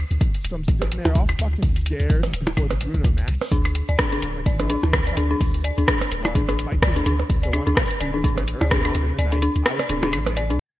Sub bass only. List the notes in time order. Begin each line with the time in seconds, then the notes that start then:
0.11 D2
0.45 D1
0.68 A1
1.05 D2
1.39 D2
1.63 D2
2.00 D2
2.34 D1
2.57 A1
2.94 D2
3.28 C2
3.52 D2
3.89 D2
4.23 D1
4.46 A1
4.83 D2
5.17 D2
5.41 D2
5.78 D2
6.12 D1
6.35 A1
6.72 D2
7.06 D2
7.30 D2
7.67 D2
8.01 D1
8.24 A1
8.61 D2
8.95 D2
9.19 D2
9.56 D2
9.89 D1
10.13 A1
10.50 C2